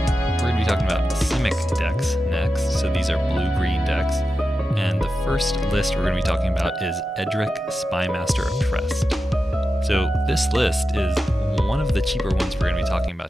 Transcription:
0.00 1.68 E3 medium
0.00 1.68 C#4 medium
0.00 1.68 G#4 medium
0.00 0.48 B4 loud
0.00 0.96 C#5 medium
0.00 0.69 E5 medium
0.07 0.27 E1 loud
0.07 1.68 F#5 loud
0.07 kick loud
0.07 closed hi-hat medium
0.28 0.78 E2 loud
0.39 closed hi-hat medium
0.69 0.95 E5 medium
0.69 cross-stick medium
0.69 closed hi-hat loud
0.80 1.12 B1 loud
0.80 kick loud
0.89 2.68 D#5 medium
0.89 closed hi-hat medium
1.10 1.20 G#1 loud
1.10 2.33 C#5 medium
1.10 closed hi-hat medium
1.21 1.43 G#1 loud
1.21 kick medium
1.21 snare medium
1.21 closed hi-hat medium
1.31 snare loud
1.31 clap medium
1.42 1.70 E2 loud
1.51 1.71 B4 medium
1.51 cross-stick loud
1.51 open hi-hat medium
1.62 closed hi-hat medium
1.69 1.94 C#2 loud
1.69 4.97 C#3 medium
1.69 4.97 B3 medium
1.69 4.97 E4 medium
1.69 3.77 B4 loud
1.69 closed hi-hat medium
1.75 closed hi-hat medium
1.92 2.03 C#3 loud
2.03 2.25 C#2 loud
2.24 2.35 D#2 medium
2.33 2.44 C#2 medium
2.33 4.24 C#5 medium
2.44 2.73 C#2 loud
2.74 2.94 C#2 loud
2.74 3.01 D#5 medium
2.95 3.54 C#2 loud
2.95 3.97 E5 medium
3.36 4.97 F#5 medium
3.57 4.66 C#2 loud
3.97 4.45 E5 medium
4.39 6.03 D#5 medium
4.59 5.62 C#5 medium
4.70 4.99 G#2 loud
5.00 5.31 E1 loud
5.00 6.63 E3 medium
5.00 6.63 C#4 medium
5.00 6.63 G#4 medium
5.00 7.06 B4 loud
5.32 5.71 E1 loud
5.62 7.53 C#5 medium
5.73 5.95 E1 loud
5.94 6.03 F#1 loud
6.03 6.23 E1 loud
6.03 6.30 D#5 medium
6.24 6.63 B1 loud
6.24 7.26 E5 medium
6.65 8.26 F#5 loud
7.26 7.53 E5 medium
7.47 9.25 D#5 medium
7.67 8.90 C#5 medium
8.09 8.29 B4 medium
8.29 8.51 C#2 loud
8.29 10.34 B4 loud
8.29 kick loud
8.29 crash loud
8.50 8.60 C#3 loud
8.61 8.83 C#2 loud
8.61 kick loud
8.81 8.92 D#2 loud
8.91 9.01 C#2 loud
8.91 10.82 C#5 medium
8.91 cross-stick medium
9.02 9.31 C#2 loud
9.02 kick medium
9.11 snare loud
9.11 clap medium
9.32 9.52 C#2 loud
9.32 9.59 D#5 medium
9.32 kick medium
9.53 10.12 C#2 loud
9.53 10.55 E5 medium
9.94 11.55 F#5 loud
10.14 11.24 C#2 loud
10.55 11.03 E5 medium
10.55 cross-stick medium
10.97 12.60 D#5 medium
11.17 12.19 C#5 medium
11.17 snare loud
11.17 clap medium
11.28 11.57 G#2 loud
11.28 kick loud
11.58 11.88 E1 loud
11.58 13.08 B4 loud
11.58 kick loud
11.89 12.29 E1 loud
11.89 kick loud
12.20 13.08 C#5 medium
12.20 cross-stick medium
12.31 12.53 E1 loud
12.31 kick medium
12.40 snare loud
12.40 clap loud
12.51 12.60 F#1 loud
12.61 12.80 E1 loud
12.61 12.88 D#5 medium
12.61 kick medium
12.81 13.08 B1 loud
12.81 13.08 E5 medium

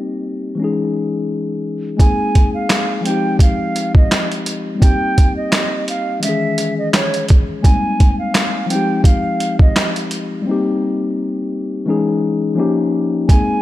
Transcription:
0.00 0.52 G3 medium
0.00 0.53 A#3 medium
0.00 0.55 C4 medium
0.00 0.56 D#4 medium
0.00 0.57 G4 medium
0.55 1.95 E3 medium
0.55 1.96 G#3 medium
0.60 1.97 C#4 medium
0.60 1.99 D#4 medium
0.64 2.00 G#4 medium
1.97 3.02 G#3 medium
1.97 3.05 A#3 medium
1.97 3.04 C4 medium
1.97 3.06 D#4 medium
1.97 2.51 G#5 medium
1.97 kick loud
1.97 closed hi-hat medium
2.02 3.07 G#4 medium
2.35 kick medium
2.35 closed hi-hat medium
2.54 3.02 F5 medium
2.70 snare loud
2.70 clap medium
2.70 closed hi-hat loud
3.01 4.76 F3 medium
3.01 4.77 G#3 medium
3.05 4.78 C4 medium
3.05 4.80 D#4 medium
3.05 3.37 G5 medium
3.05 closed hi-hat medium
3.10 4.81 G4 medium
3.39 3.92 F5 medium
3.39 kick medium
3.39 closed hi-hat loud
3.76 closed hi-hat medium
3.95 4.28 D#5 medium
3.95 kick medium
4.12 snare loud
4.12 clap medium
4.12 closed hi-hat medium
4.32 closed hi-hat medium
4.46 closed hi-hat medium
4.75 6.17 G3 medium
4.75 6.18 A#3 medium
4.80 6.19 C4 medium
4.80 6.20 D#4 medium
4.80 5.33 G5 loud
4.80 kick loud
4.80 closed hi-hat medium
4.85 6.22 G4 medium
5.18 kick medium
5.18 closed hi-hat medium
5.37 5.85 D#5 medium
5.52 snare loud
5.52 clap medium
5.52 closed hi-hat loud
5.88 6.20 F5 medium
5.88 closed hi-hat medium
6.20 7.60 E3 medium
6.20 7.61 G#3 medium
6.20 6.75 E5 medium
6.20 closed hi-hat loud
6.24 7.63 D#3 medium
6.24 7.62 C#4 medium
6.29 7.64 G#4 medium
6.58 closed hi-hat medium
6.78 6.92 D#5 medium
6.93 7.25 C#5 medium
6.93 snare loud
6.93 clap medium
6.93 closed hi-hat loud
7.14 closed hi-hat medium
7.28 kick medium
7.28 closed hi-hat medium
7.62 8.69 G#3 medium
7.62 8.70 A#3 medium
7.62 8.69 C4 medium
7.62 8.71 D#4 medium
7.62 8.15 G#5 medium
7.62 kick loud
7.62 closed hi-hat medium
7.66 8.67 G3 medium
8.00 kick medium
8.00 closed hi-hat medium
8.19 8.67 F5 medium
8.35 snare loud
8.35 clap medium
8.35 closed hi-hat loud
8.66 10.41 F3 medium
8.66 8.76 G3 soft
8.66 9.02 G5 medium
8.70 10.43 C4 medium
8.70 10.45 D#4 medium
8.70 closed hi-hat medium
8.75 10.46 G#3 medium
8.75 10.46 G4 medium
9.04 9.57 F5 medium
9.04 kick medium
9.04 closed hi-hat loud
9.40 closed hi-hat medium
9.59 9.92 D#5 medium
9.59 kick medium
9.76 snare loud
9.76 clap medium
9.76 closed hi-hat medium
9.96 closed hi-hat medium
10.11 closed hi-hat medium
10.42 11.83 G3 medium
10.42 11.84 A#3 medium
10.47 11.85 C4 medium
10.47 11.86 D#4 medium
10.51 11.87 G4 medium
11.86 12.57 E3 medium
11.86 12.58 G#3 medium
11.86 12.56 C#4 medium
11.86 12.57 D#4 medium
11.90 12.60 G#4 medium
12.55 13.27 F3 medium
12.55 13.28 A#3 medium
12.55 13.28 C#4 medium
12.55 13.29 D#4 medium
12.60 13.30 G4 medium
13.28 13.62 G#3 medium
13.28 13.62 A#3 medium
13.28 13.62 C4 medium
13.28 13.62 G#5 loud
13.28 kick loud
13.28 closed hi-hat medium
13.32 13.62 D#4 medium
13.32 13.62 G#4 medium

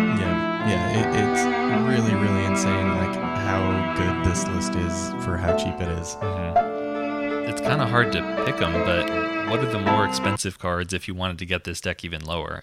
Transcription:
0.00 0.93 D2 medium
0.00 0.59 A2 soft
0.00 0.46 F3 soft
0.00 0.25 A3 medium
0.00 0.94 A3 medium
0.00 0.26 D4 medium
0.00 0.98 D4 medium
0.00 0.24 E4 medium
0.00 0.93 E5 medium
0.24 0.82 E4 medium
0.24 0.62 E4 medium
0.59 0.96 A2 soft
0.59 0.97 F4 medium
0.96 3.17 E2 medium
0.96 5.49 B3 medium
0.96 1.74 B3 medium
0.96 2.05 G4 medium
0.96 5.49 G4 medium
0.96 5.45 E5 medium
1.32 1.92 E4 soft
1.69 2.30 B2 soft
1.69 2.08 A3 medium
2.06 2.68 G3 soft
2.06 3.25 G3 medium
2.06 3.18 E4 soft
2.45 3.06 E4 soft
2.84 3.44 B2 soft
3.21 5.45 E2 soft
3.21 5.12 E3 medium
3.21 5.24 E4 soft
3.59 4.19 E4 soft
3.97 4.57 B2 soft
4.35 4.96 G3 soft
4.74 5.35 E4 soft
5.12 5.49 B2 soft
5.48 6.56 D2 medium
5.48 9.83 A3 medium
5.48 5.56 A4 medium
5.48 9.83 A4 medium
5.48 7.63 D5 medium
5.48 6.18 E5 medium
5.85 5.93 A4 soft
6.21 6.30 A4 medium
6.21 6.55 D5 medium
6.56 7.62 A3 soft
6.56 7.63 D4 medium
6.56 6.67 A4 soft
6.56 7.63 A4 soft
6.56 7.63 D5 soft
6.56 7.61 F5 medium
6.95 7.03 A4 soft
7.30 7.38 A4 medium
7.64 8.71 C2 medium
7.64 7.74 A4 medium
7.64 10.36 E5 medium
7.64 8.34 E5 medium
7.69 9.84 E4 medium
8.02 8.10 A4 medium
8.37 8.46 A4 medium
8.37 8.71 D5 medium
8.73 9.82 A3 soft
8.73 9.46 A4 soft
8.73 8.82 A4 medium
8.73 9.45 C5 medium
8.73 9.82 E5 soft
9.11 9.19 A4 medium
9.47 9.83 A4 medium
9.47 9.55 A4 medium
9.85 10.36 C2 medium
9.85 10.36 C4 medium
9.85 9.94 E4 medium
9.85 10.36 G4 medium
9.85 10.36 A5 medium
10.23 10.31 E4 medium

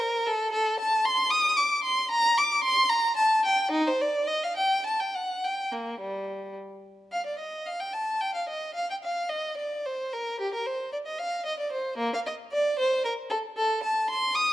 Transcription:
0.00 0.27 A#4 medium
0.26 0.51 A4 medium
0.52 0.79 A4 loud
0.79 1.06 A5 loud
1.05 1.32 C6 loud
1.30 1.58 D#6 loud
1.57 1.84 D6 medium
1.83 2.10 C6 loud
2.11 2.38 A#5 loud
2.37 2.65 D6 medium
2.63 2.90 C6 loud
2.90 3.17 A#5 loud
3.16 3.44 A5 medium
3.45 3.73 G5 medium
3.71 3.86 D#4 loud
3.87 4.01 C5 medium
4.01 4.28 D5 medium
4.27 4.41 D#5 medium
4.44 4.56 F5 medium
4.56 4.83 G5 medium
4.86 4.99 A5 medium
5.00 5.13 G5 medium
5.15 5.42 F#5 medium
5.44 5.71 G5 medium
5.72 5.99 A#3 medium
6.01 6.55 G3 medium
7.12 7.25 F5 medium
7.26 7.40 D5 medium
7.39 7.67 D#5 medium
7.66 7.81 F5 medium
7.80 7.94 G5 medium
7.93 8.21 A5 medium
8.21 8.35 G5 medium
8.34 8.48 F5 medium
8.49 8.76 D#5 medium
8.74 8.89 F5 medium
8.90 8.96 G5 medium
9.03 9.29 F5 medium
9.29 9.56 D#5 medium
9.57 9.84 D5 medium
9.86 10.12 C5 medium
10.13 10.40 A#4 medium
10.40 10.53 G4 medium
10.54 10.66 A#4 medium
10.66 10.92 C5 medium
10.93 10.98 D5 medium
11.06 11.18 D#5 medium
11.19 11.44 F5 medium
11.46 11.58 D#5 medium
11.59 11.72 D5 medium
11.72 11.99 C5 medium
11.98 12.12 A#3 medium
12.14 12.19 F5 medium
12.26 12.34 D#5 medium
12.52 12.78 D5 medium
12.79 13.04 C5 medium
13.05 13.13 A#4 medium
13.30 13.38 A4 medium
13.57 13.83 A4 medium
13.83 14.09 A5 medium
14.10 14.36 C6 loud
14.35 14.53 D#6 loud

